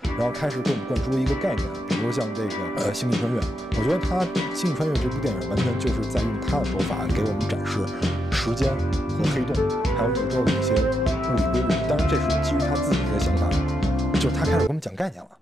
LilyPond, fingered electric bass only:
\new Staff \with { instrumentName = "Fingered electric bass" } { \clef bass \time 4/4 \key a \minor \tempo 4 = 98 r1 | r1 | a,,4 g,,8 a,,4 b,,8 a,,8 g,,8 | g,,4 f,,8 a,,8 g,,16 f,,16 r16 g,,16 a,,8 g,,16 r16 |
a,,4 g,,8 a,,4 b,,8 a,,8 d,8 | d,4 c,8 e,8 d,8 c,8 d,8 f,,8 | }